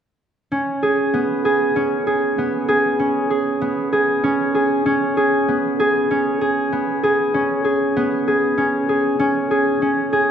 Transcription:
harp
0.52 C#4
0.83 G#4
1.14 B3
1.45 G#4
1.76 C#4
2.07 G#4
2.38 B3
2.68 G#4
2.99 C#4
3.30 G#4
3.61 B3
3.93 G#4
4.24 C#4
4.55 G#4
4.86 C#4
5.17 G#4
5.48 B3
5.80 G#4
6.11 C#4
6.41 G#4
6.72 B3
7.03 G#4
7.34 C#4
7.65 G#4
7.97 B3
8.28 G#4
8.58 C#4
8.89 G#4
9.19 C#4
9.51 G#4
9.82 C#4
10.13 G#4

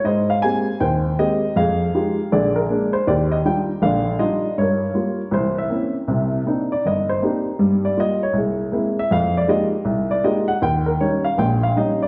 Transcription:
upright piano
0.04 G#2 C5 D#5
0.30 F5
0.42 G#3 A#3 C4 G4 G#5
0.80 D#2 C5 G5
1.18 G#3 A#3 C4 G4 D#5
1.56 F2 G#4 F5
1.94 G#3 D#4 F4 G4
2.32 A#1 D3 G#4 D5
2.56 A#4
2.70 G#3 A#3 D4
2.93 C5
3.07 D#2 G4 D5
3.32 D#5
3.45 G3 D4 D#4 F4 G5
3.82 A#1 D3 D5 F5
4.18 G3 D4 D#4 F4 D#5
4.58 G2 A#4 C#5
4.93 G3 A#3 F4
5.31 C2 E3 C5
5.35 E4
5.58 E5
5.70 A#3 C4 C#4 E4
6.08 C2 C3
6.46 A#3 C4 D4 D#4
6.72 D5
6.86 G1 D#5
7.09 C5
7.22 A#3 C4 D4 D#4 G4
7.59 G2 G3
7.85 D5
7.97 G3 A#3 F4 D#5
8.23 C#5
8.33 C2
8.37 G#4
8.72 G#3 A#3 C4 E4
8.99 E5
9.11 F2 F5
9.37 D5
9.48 G#3 A#3 D#4 F4 G4 D#5
9.85 C2
10.11 D5
10.24 G#3 A#3 D#4 F4 G4 D#5
10.48 F#5
10.62 D#2 G5
10.86 A#4
11.00 G3 C#4 D#4 C#5
11.25 F5
11.38 A#1 A#2 G5
11.63 F5
11.76 G3 C#4 D#4 D#5
12.03 D5

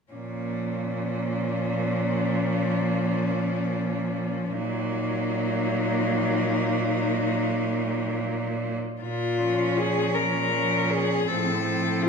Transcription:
cello
0.12 A#2 F3 A#3 C#4
4.52 A#2 F#3 A#3 D#4
9.01 A#2 F4
9.40 F3 C#4
9.77 G#4
10.15 A#2 A#4
10.53 F3 C#4
10.90 G#4
11.26 A2 F3 C4 A4
11.63 F3 C4
12.03 F4

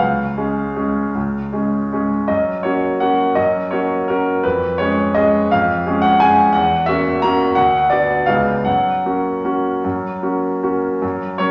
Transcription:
grand piano
0.00 C#2 F5
0.37 G#3 C#4 G#4
0.76 G#3 C#4 G#4
1.15 C#2
1.52 G#3 C#4 G#4
1.93 G#3 C#4 G#4
2.28 F#2 D#5
2.63 A#3 C#4 F#4 C#5
3.00 A#3 C#4 F#4 F#5
3.35 F#2 D#5
3.71 A#3 C#4 F#4 C#5
4.08 A#3 C#4 F#4 A#4
4.44 F2 B4
4.78 G#3 C#4 G#4 C#5
5.14 G#3 C#4 G#4 D#5
5.51 F2 F5
5.87 G#3 C#4 G#4
6.02 F#5
6.20 G#3 C#4 G#4 G#5
6.53 E2 F#5
6.86 A#3 C#4 F#4 E5
7.22 A#3 C#4 F#4 A#5
7.55 D2 F#5
7.90 B3 D4 F#4 D5
8.26 C#2 B3 D#4 G#4 F5
8.65 F#2 F#5
9.06 A#3 C#4 F#4
9.44 A#3 C#4 F#4
9.85 F#2
10.22 A#3 C#4 F#4
10.63 A#3 C#4 F#4
11.02 F#2
11.38 F#3 C#4 A#4 C#5

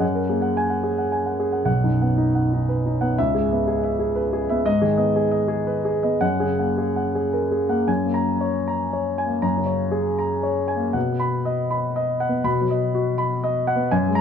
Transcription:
grand piano
0.00 F#2 F#5
0.15 A#4
0.29 A#3 G#4
0.42 F#5
0.57 G#5
0.70 F#5
0.83 G#4
0.98 F#5
1.12 G#5
1.26 F#5
1.40 G#4
1.52 F#5
1.65 B1 F#5
1.84 F#2 D#4
2.02 B3 F#5
2.18 D#4
2.35 F#5
2.53 D#4
2.69 B4
2.86 D#4
3.01 B3 F#5
3.18 C#2 E5
3.35 G#2 G#4
3.52 B3 E5
3.68 G#4
3.84 E5
3.99 G#4
4.16 B4
4.33 G#4
4.49 B3 E5
4.66 G#2 D#5
4.82 D#3 G#4
4.98 B3 D#5
5.16 G#4
5.31 D#5
5.48 G#4
5.67 B4
5.85 G#4
6.03 B3 D#5
6.21 F#2 F#5
6.40 C#3 G#4
6.59 A#3 F#5
6.78 G#4
6.96 F#5
7.15 G#4
7.33 A#4
7.51 G#4
7.69 A#3 F#5
7.88 F#2 G#5
8.06 A#3
8.14 A#5
8.41 C#5
8.68 A#5
8.93 C#5
9.18 G#5
9.26 A#3
9.42 F#2 A#5
9.58 C#3
9.66 C#5
9.92 G#4
10.19 A#5
10.43 C#5
10.68 G#5
10.76 A#3
10.93 B2 F#5
11.12 B3
11.20 B5
11.45 D#5
11.71 B5
11.96 D#5
12.20 F#5
12.29 B3
12.44 B2 B5
12.61 F#3
12.71 D#5
12.95 F#4
13.18 B5
13.44 D#5
13.67 F#5
13.76 B3
13.91 F#2 G#5
14.08 G#3
14.15 A#5

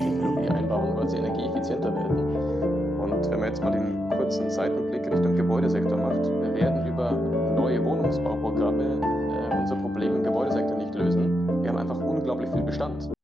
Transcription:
felt piano
Already playing: F2 C3 D3 C4 A4 A#4 D5 A5
0.10 A4
0.23 D3 A5
0.37 D5
0.49 E2 A5
0.62 C#5
0.76 G3 G5
0.88 A4
1.02 C#4 A#4
1.14 A4
1.29 E3 G5
1.42 C#5
1.55 C#4 G5
1.68 A4
1.82 G3 G5
1.96 A5
2.09 D2 A4
2.35 C5
2.49 A#4
2.62 F3 D4 A4 C5
3.12 F3 D4 A4 D5
3.62 G2 E5
4.11 A3 D4 A4 D5
4.62 A3 D4 A4
5.11 F2 A4
5.61 A3 D4 A4
5.86 C5
5.97 E5
6.10 A3 D4 A4 D5
6.61 E2 E5
7.10 A3 C#4 G4
7.33 C#5
7.56 A3 C#4 G4 A4
8.04 D2 C5
8.54 A3 D4 F4
9.02 A3 D4 F4 A5
9.51 G2 G5
10.01 A3 D4 A4
10.24 E5
10.50 A3 D4 A4 D5
10.99 F2 A4
11.48 C4 D4 A4 C5
12.00 C4 D4 A4 E5
12.53 D2 D5
13.10 C4 F4 A4

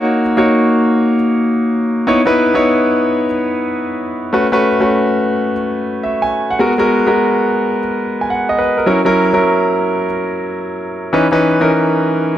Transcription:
grand piano
Already playing: A#3 D#4 F#4 C#5
0.37 A#3 D#4 F#4 C#5
2.07 B3 D#4 E4 C#5
2.25 B3 D#4 E4 B4
2.54 B3 D#4 E4 C#5
4.33 A3 C#4 F#4 B4
4.52 A3 C#4 F#4 B4
4.80 A3 C#4 F#4 B4
6.03 E5
6.22 G#5
6.51 F#5
6.59 G#3 B3 F#4 A#4
6.78 G#3 B3 F#4 A#4
7.07 G#3 B3 F#4 A#4
8.21 G#5
8.30 F#5
8.49 D#5
8.59 B4
8.77 A#4
8.86 F#3 C#4 E4 A#4
9.05 F#3 C#4 E4 A#4
9.33 F#3 C#4 E4 A#4
11.13 E3 C#4 D#4 B4
11.32 E3 C#4 D#4 B4
11.60 E3 C#4 D#4 A#4

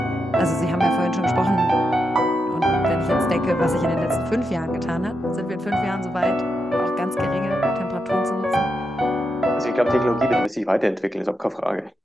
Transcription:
grand piano
Already playing: A0 A1 F#5
0.34 A3 C4 E4 E5
0.80 A3 C4 E4 G5
1.24 B0 B1 F#5
1.36 A5
1.47 G5
1.58 A5
1.69 F#3 B3 D#4 G5
1.92 F#5
2.16 F#3 B3 D#4 B5
2.62 C1 C2 E3 G3 E4 G5
2.73 F#5
2.84 E5
3.09 A0 A1 F#3 A3 C4 D5
3.49 C5
3.59 B0 B1 D#3 A3 C4 B4
3.72 C5
3.84 E5
3.97 D#5
4.10 E1 E2 E5
4.67 E3 G3 B3
5.23 E3 G3 B3
5.72 B1 F#5
6.23 F#3 B3 D4 E5
6.72 F#3 B3 D4 D5
7.17 C#2 C#5
7.51 D5
7.63 F#3 A#3 F#4 E5
8.09 F#3 A#3 F#4 D5
8.44 C#5
8.53 D2 G5
8.99 F#3 B3 D4 F#5
9.43 F#3 B3 D4 E5
9.86 B1 D5
10.21 E5
10.33 F#3 B3 D4 F#5

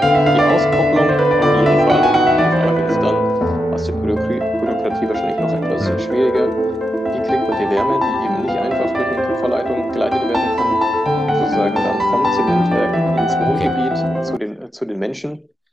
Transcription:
grand piano
0.02 D3 B3 D4 F5
0.15 E5
0.26 D4 F5
0.39 D5
0.50 D3 E5
0.72 D4 E5
0.96 D3 D5
1.09 C5
1.19 D4 B4
1.31 D5
1.42 D3 B3 F4 D5
1.66 D4 E5
1.78 G5
1.90 D#3 B3 F#4 F#5
2.03 G#5
2.14 D#4 F#5
2.27 E5
2.38 E3 B3 E4 D5
2.52 C5
2.63 E4 B4
2.76 B4
2.89 A2 C4 E4 B4
3.41 E2 A4
3.92 A1
4.16 C5
4.41 A3 E5
4.53 E4
4.66 C4 F5
4.79 A4
4.90 A3 G5
5.03 E4
5.14 C4 F5
5.26 A4
5.38 E3 E5
5.51 D4
5.62 B3 D5
5.75 E4
5.86 A3 C5
5.99 E4
6.10 C4 B4
6.22 A4
6.35 A3 A4
6.47 E4
6.58 C4
6.70 A4
6.81 A3 C5
6.93 E4
7.05 C4 E5
7.18 A4
7.29 C4 G5
7.41 E4
7.52 C4 A5
7.65 G4
7.77 C4 B5
7.89 E4
8.01 C4 A5
8.14 G4
8.25 G3 G5
8.37 F4
8.48 B3 F5
8.60 G4
8.71 C4 E5
8.83 E4
8.95 C4 D5
9.06 G4
9.17 C4 C5
9.30 E4
9.42 C4
9.54 G4
9.66 C4 E5
9.77 E4
9.89 C4
10.00 G4
10.11 C4 G5
10.24 E4
10.35 C4 A5
10.46 A4
10.58 C4 B5
10.70 E4
10.81 C4 A5
10.94 A4
11.06 D3 G5
11.17 C4
11.28 A3 F#5
11.41 D4
11.52 G3 G5
11.65 D4
11.76 B3 A5
11.89 G4
12.00 G3 B5
12.13 D4
12.25 B3 A5
12.36 G4
12.47 F3 G5
12.60 D4
12.71 B3 D5
12.83 G4
12.93 E3 E5
13.06 C4
13.18 G4 F#5
13.30 C4
13.41 E3 G5
13.53 G4
13.66 C4 F#5
13.79 G4
13.91 E3 E5
14.04 C4
14.15 G4 C5
14.28 C4

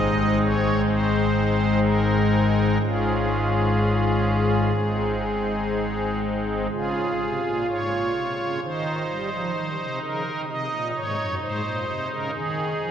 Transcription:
pipe organ
Already playing: G#1 G#2 G#3 C4 D#4 D#5
0.42 C#5
0.88 C5
1.83 A#4
2.81 G#1 G#2 G#3 C#4 F4 G#4
4.77 G#1 G#2 G#3 C4 D#4
6.71 C#3 F4 G#4
7.20 C3
7.45 A#2
7.69 G#2 C#5
7.92 A#2
8.16 C3
8.40 C#3
8.63 D#3 D#4 C5
9.09 G3
9.32 F3
9.56 D#3
9.79 C3
10.02 C#3 A#4
10.26 D#3
10.49 C3 D#4 D#5
10.72 A#2
10.96 G#2 C#5
11.18 F#2
11.42 G#2 C5
11.65 A#2
11.89 C3
12.11 C#3 A#4
12.35 D#3 G#4
12.81 F3

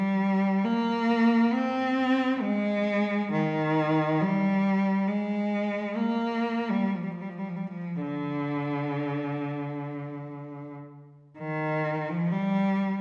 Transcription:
cello
Already playing: G3
0.64 A#3
1.52 C4
2.42 G#3
3.32 D#3
4.21 G3
5.07 G#3
5.97 A#3
6.70 G3
6.95 F3
7.03 G3
7.11 F3
7.21 G3
7.29 F3
7.39 G3
7.49 F3
7.56 G3
7.67 F3
8.01 D3
11.38 D#3
12.09 F3
12.32 G3

